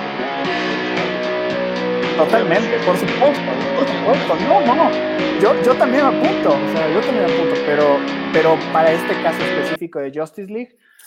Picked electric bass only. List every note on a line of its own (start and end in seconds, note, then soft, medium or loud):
0.00 0.20 C#2 loud
0.19 0.41 C#3 medium
0.45 1.13 B1 loud
1.25 2.32 B1 loud
2.30 2.53 B2 medium
2.56 3.24 A#1 loud
3.35 4.42 A#1 loud
4.40 4.63 A#2 medium
4.67 5.35 G#1 loud
5.47 6.53 G#1 loud
6.51 6.74 G#2 medium
6.77 7.45 C#2 loud
7.56 8.07 C#2 loud
8.08 8.32 F1 medium
8.34 8.58 G#1 medium
8.62 8.85 A#1 medium
8.87 9.76 B1 medium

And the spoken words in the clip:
del último episodio de Star Wars. Totalmente, por supuesto. Por supuesto. No, no. Yo, yo también me apunto, o sea, yo también me apunto, pero, pero para este caso específico de Justice League,